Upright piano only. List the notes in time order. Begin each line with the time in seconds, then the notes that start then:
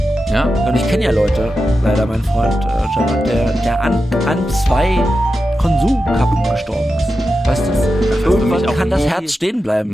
0.43 G3 C4 F4 A#4 D5
0.73 A3 D4 G4 C5 E5
1.56 A3 D4 G4 C5 E5
1.85 A3 D4 G4 C5 E5
2.42 G3 C4 F4 A#4 D5
2.99 A3 D4 G4 C5 E5
3.83 A#3 E4 A4 D5 F5
4.11 G3 C4 F4 A#4 D5
4.96 G3 C4 F4 A#4 D5
6.06 A#3 E4 A4 D5 F5
7.57 G#3 C#4 F#4 B4 D#5
7.74 G3 C4 F4 A#4 D5
8.29 G3 A#3 C4 F4 D5